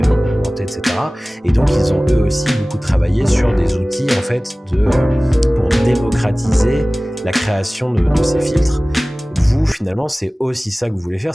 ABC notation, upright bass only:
X:1
M:4/4
L:1/16
Q:"Swing 16ths" 1/4=74
K:Ador
V:1 name="Upright bass" clef=bass
A,,,2 z4 z G,,, D,,2 D,,2 z2 _A,,,2 | G,,,2 z4 z G,,, C,,2 C,,2 _B,,,2 B,,,2 | A,,,2 z4 z G,,, D,,2 D,,2 z2 _A,,,2 |]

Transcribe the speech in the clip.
euh, mmh. augmentée, etc. Et donc, ils ont eux aussi beaucoup travaillé sur des outils, en fait, de pour démocratiser la création de, de ces filtres. Vous, finalement, c'est aussi ça que vous voulez faire.